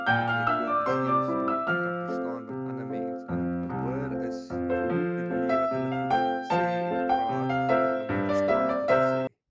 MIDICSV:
0, 0, Header, 1, 2, 480
1, 0, Start_track
1, 0, Key_signature, -1, "major"
1, 0, Tempo, 806452
1, 38, Time_signature, 2, 2, 24, 8
1, 2918, Tempo, 797872
1, 5547, End_track
2, 0, Start_track
2, 0, Title_t, "Grand piano"
2, 0, Program_c, 0, 0
2, 38, Note_on_c, 0, 91, 107
2, 41, Note_on_c, 0, 46, 86
2, 45, Note_on_c, 0, 79, 76
2, 152, Note_off_c, 0, 79, 0
2, 157, Note_off_c, 0, 91, 0
2, 163, Note_on_c, 0, 89, 90
2, 171, Note_on_c, 0, 77, 68
2, 241, Note_off_c, 0, 46, 0
2, 275, Note_off_c, 0, 77, 0
2, 278, Note_on_c, 0, 88, 88
2, 279, Note_off_c, 0, 89, 0
2, 281, Note_on_c, 0, 58, 48
2, 282, Note_on_c, 0, 62, 46
2, 284, Note_on_c, 0, 65, 52
2, 287, Note_on_c, 0, 76, 68
2, 392, Note_off_c, 0, 76, 0
2, 396, Note_off_c, 0, 88, 0
2, 401, Note_on_c, 0, 86, 76
2, 411, Note_off_c, 0, 58, 0
2, 411, Note_off_c, 0, 62, 0
2, 411, Note_on_c, 0, 74, 56
2, 413, Note_off_c, 0, 65, 0
2, 512, Note_on_c, 0, 84, 90
2, 514, Note_off_c, 0, 74, 0
2, 514, Note_on_c, 0, 48, 85
2, 517, Note_off_c, 0, 86, 0
2, 520, Note_on_c, 0, 72, 65
2, 628, Note_off_c, 0, 72, 0
2, 632, Note_off_c, 0, 84, 0
2, 635, Note_on_c, 0, 86, 80
2, 642, Note_on_c, 0, 74, 61
2, 717, Note_off_c, 0, 48, 0
2, 758, Note_on_c, 0, 55, 44
2, 759, Note_on_c, 0, 60, 43
2, 762, Note_on_c, 0, 64, 53
2, 826, Note_off_c, 0, 86, 0
2, 861, Note_off_c, 0, 74, 0
2, 879, Note_on_c, 0, 88, 71
2, 888, Note_off_c, 0, 55, 0
2, 889, Note_off_c, 0, 60, 0
2, 889, Note_on_c, 0, 76, 54
2, 891, Note_off_c, 0, 64, 0
2, 993, Note_off_c, 0, 76, 0
2, 993, Note_on_c, 0, 89, 74
2, 995, Note_on_c, 0, 53, 71
2, 996, Note_off_c, 0, 88, 0
2, 1000, Note_on_c, 0, 77, 54
2, 1199, Note_off_c, 0, 53, 0
2, 1237, Note_on_c, 0, 57, 44
2, 1240, Note_on_c, 0, 60, 40
2, 1241, Note_on_c, 0, 65, 44
2, 1369, Note_off_c, 0, 57, 0
2, 1371, Note_off_c, 0, 60, 0
2, 1371, Note_off_c, 0, 65, 0
2, 1481, Note_on_c, 0, 48, 58
2, 1684, Note_off_c, 0, 48, 0
2, 1722, Note_on_c, 0, 57, 39
2, 1724, Note_on_c, 0, 60, 37
2, 1727, Note_on_c, 0, 65, 39
2, 1853, Note_off_c, 0, 57, 0
2, 1854, Note_off_c, 0, 60, 0
2, 1856, Note_off_c, 0, 65, 0
2, 1954, Note_on_c, 0, 41, 59
2, 1955, Note_on_c, 0, 53, 56
2, 2148, Note_off_c, 0, 41, 0
2, 2149, Note_off_c, 0, 53, 0
2, 2198, Note_on_c, 0, 36, 61
2, 2199, Note_on_c, 0, 48, 59
2, 2342, Note_off_c, 0, 89, 0
2, 2390, Note_off_c, 0, 36, 0
2, 2391, Note_off_c, 0, 48, 0
2, 2440, Note_on_c, 0, 65, 37
2, 2442, Note_on_c, 0, 57, 38
2, 2442, Note_on_c, 0, 60, 40
2, 2572, Note_off_c, 0, 65, 0
2, 2573, Note_off_c, 0, 57, 0
2, 2573, Note_off_c, 0, 60, 0
2, 2658, Note_off_c, 0, 77, 0
2, 2678, Note_on_c, 0, 41, 58
2, 2678, Note_on_c, 0, 53, 62
2, 2795, Note_on_c, 0, 72, 72
2, 2802, Note_on_c, 0, 69, 53
2, 2803, Note_on_c, 0, 65, 51
2, 2870, Note_off_c, 0, 41, 0
2, 2870, Note_off_c, 0, 53, 0
2, 2913, Note_on_c, 0, 53, 89
2, 3120, Note_off_c, 0, 53, 0
2, 3152, Note_off_c, 0, 65, 0
2, 3155, Note_on_c, 0, 57, 58
2, 3160, Note_on_c, 0, 60, 56
2, 3161, Note_on_c, 0, 65, 60
2, 3181, Note_off_c, 0, 72, 0
2, 3257, Note_off_c, 0, 69, 0
2, 3273, Note_on_c, 0, 76, 96
2, 3289, Note_off_c, 0, 57, 0
2, 3292, Note_off_c, 0, 60, 0
2, 3293, Note_off_c, 0, 65, 0
2, 3403, Note_on_c, 0, 48, 82
2, 3505, Note_off_c, 0, 76, 0
2, 3526, Note_on_c, 0, 77, 72
2, 3606, Note_off_c, 0, 48, 0
2, 3640, Note_on_c, 0, 57, 55
2, 3641, Note_on_c, 0, 79, 100
2, 3644, Note_off_c, 0, 77, 0
2, 3645, Note_on_c, 0, 60, 53
2, 3646, Note_on_c, 0, 65, 55
2, 3772, Note_off_c, 0, 57, 0
2, 3776, Note_off_c, 0, 60, 0
2, 3777, Note_off_c, 0, 65, 0
2, 3869, Note_off_c, 0, 79, 0
2, 3880, Note_on_c, 0, 81, 106
2, 3881, Note_on_c, 0, 53, 88
2, 3888, Note_on_c, 0, 72, 78
2, 3888, Note_on_c, 0, 77, 80
2, 4085, Note_off_c, 0, 53, 0
2, 4123, Note_on_c, 0, 57, 51
2, 4123, Note_on_c, 0, 60, 50
2, 4126, Note_on_c, 0, 65, 61
2, 4168, Note_off_c, 0, 81, 0
2, 4219, Note_off_c, 0, 72, 0
2, 4220, Note_off_c, 0, 77, 0
2, 4236, Note_on_c, 0, 79, 87
2, 4254, Note_off_c, 0, 57, 0
2, 4254, Note_off_c, 0, 60, 0
2, 4256, Note_off_c, 0, 65, 0
2, 4353, Note_on_c, 0, 48, 84
2, 4465, Note_off_c, 0, 79, 0
2, 4477, Note_on_c, 0, 77, 99
2, 4559, Note_off_c, 0, 48, 0
2, 4592, Note_on_c, 0, 76, 94
2, 4595, Note_on_c, 0, 57, 52
2, 4596, Note_on_c, 0, 60, 52
2, 4597, Note_on_c, 0, 65, 64
2, 4597, Note_on_c, 0, 72, 68
2, 4598, Note_off_c, 0, 77, 0
2, 4599, Note_on_c, 0, 70, 73
2, 4728, Note_off_c, 0, 57, 0
2, 4729, Note_off_c, 0, 60, 0
2, 4729, Note_off_c, 0, 65, 0
2, 4834, Note_on_c, 0, 43, 90
2, 4934, Note_off_c, 0, 72, 0
2, 4935, Note_off_c, 0, 70, 0
2, 4937, Note_off_c, 0, 76, 0
2, 4955, Note_on_c, 0, 74, 91
2, 5039, Note_off_c, 0, 43, 0
2, 5071, Note_on_c, 0, 76, 94
2, 5074, Note_on_c, 0, 55, 49
2, 5076, Note_off_c, 0, 74, 0
2, 5077, Note_on_c, 0, 58, 59
2, 5078, Note_on_c, 0, 60, 57
2, 5194, Note_off_c, 0, 76, 0
2, 5196, Note_on_c, 0, 74, 80
2, 5207, Note_off_c, 0, 55, 0
2, 5208, Note_off_c, 0, 58, 0
2, 5209, Note_off_c, 0, 60, 0
2, 5311, Note_on_c, 0, 76, 105
2, 5316, Note_off_c, 0, 74, 0
2, 5316, Note_on_c, 0, 48, 87
2, 5318, Note_on_c, 0, 70, 79
2, 5319, Note_on_c, 0, 72, 81
2, 5520, Note_off_c, 0, 48, 0
2, 5540, Note_off_c, 0, 70, 0
2, 5540, Note_off_c, 0, 72, 0
2, 5542, Note_off_c, 0, 76, 0
2, 5547, End_track
0, 0, End_of_file